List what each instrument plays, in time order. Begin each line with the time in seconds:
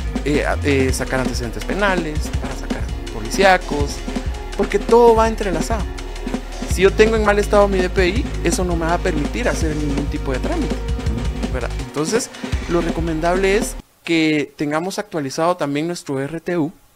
Already playing: 808-style bass G#1, ambient pad B3 C#4 F4 A#4
0.07 closed hi-hat
0.15 snare, ride
0.34 snare, closed hi-hat, ride
0.44 closed hi-hat
0.52 808-style bass F2, snare, ride
0.62 closed hi-hat
0.70 snare, closed hi-hat, ride
0.79 snare, closed hi-hat
0.88 808-style bass D#1, ambient pad C#4 F4 F#4 G#4, kick, closed hi-hat, ride
0.98 snare
1.07 closed hi-hat, ride
1.16 snare, closed hi-hat
1.25 snare, closed hi-hat, ride
1.34 kick, closed hi-hat
1.43 closed hi-hat, ride
1.61 closed hi-hat, ride
1.71 snare
1.79 closed hi-hat, ride
1.88 snare
1.97 snare, closed hi-hat, ride
2.15 kick, closed hi-hat, ride
2.24 snare
2.33 808-style bass D#1, kick, closed hi-hat, ride
2.44 snare
2.51 closed hi-hat, ride
2.70 snare, closed hi-hat, ride
2.80 kick
2.88 kick, closed hi-hat, ride
3.07 closed hi-hat, ride
3.16 snare
3.25 closed hi-hat, ride
3.34 snare
3.42 snare, closed hi-hat, ride
3.53 snare
3.61 snare, closed hi-hat, open hi-hat
3.71 snare
3.79 808-style bass D#1, kick, closed hi-hat, ride
3.89 snare
3.97 closed hi-hat, ride
4.07 snare, closed hi-hat
4.16 snare, closed hi-hat, ride
4.25 kick, closed hi-hat
4.34 closed hi-hat, ride
4.52 closed hi-hat, ride
4.62 snare
4.70 closed hi-hat, ride
4.80 snare
4.89 snare, closed hi-hat, ride
5.07 snare, closed hi-hat, ride
5.16 kick
5.25 808-style bass D#1, closed hi-hat, ride
5.43 closed hi-hat, ride
5.53 snare
5.60 snare, closed hi-hat, ride
5.71 kick
5.79 kick, closed hi-hat, ride
5.98 closed hi-hat, ride
6.07 snare
6.15 closed hi-hat, ride
6.26 snare
6.34 snare, closed hi-hat, ride
6.44 snare
6.52 snare, closed hi-hat, open hi-hat
6.61 snare
6.70 808-style bass G#1, ambient pad B3 A#4, kick, closed hi-hat, ride
6.80 snare
6.88 closed hi-hat, ride
6.98 snare, closed hi-hat
7.06 snare, closed hi-hat, ride
7.16 kick, closed hi-hat
7.24 closed hi-hat, ride
7.43 closed hi-hat, ride
7.53 snare
7.61 closed hi-hat, ride
7.71 snare
7.79 snare, closed hi-hat, ride
7.97 kick, closed hi-hat, ride
8.06 snare
8.16 808-style bass G#1, kick, closed hi-hat, ride
8.24 snare
8.34 closed hi-hat, ride
8.52 snare, closed hi-hat, ride
8.61 kick
8.70 kick, closed hi-hat, ride
8.89 closed hi-hat, ride
8.98 snare
9.07 closed hi-hat, ride
9.16 snare
9.25 snare, closed hi-hat, ride
9.35 snare
9.43 snare, closed hi-hat, open hi-hat
9.53 snare
9.61 808-style bass G#1, kick, closed hi-hat, ride
9.70 snare
9.79 closed hi-hat, ride
9.89 snare, closed hi-hat
9.97 snare, closed hi-hat, ride
10.07 kick, closed hi-hat
10.16 closed hi-hat, ride
10.34 closed hi-hat, ride
10.44 snare
10.52 snare, closed hi-hat, ride
10.57 snare, closed hi-hat
10.61 snare, closed hi-hat
10.70 snare, closed hi-hat, ride
10.88 kick, closed hi-hat, ride
10.98 snare
11.06 808-style bass G#1, kick, closed hi-hat, ride
11.17 snare
11.25 kick, closed hi-hat, ride
11.34 snare
11.43 snare, closed hi-hat, ride
11.52 kick
11.61 snare, closed hi-hat
11.70 snare, closed hi-hat
11.79 snare, closed hi-hat
11.89 closed hi-hat
11.97 closed hi-hat, ride
12.07 snare
12.15 snare, closed hi-hat, ride
12.25 snare
12.34 snare, closed hi-hat, ride
12.43 snare
12.52 808-style bass D#1, ambient pad C#4 F4 F#4 G#4, kick, crash, ride
12.61 snare
12.70 ride
12.80 snare
12.89 snare, ride
12.99 kick
13.07 ride
13.25 ride
13.34 snare
13.43 ride
13.52 snare
13.62 snare, ride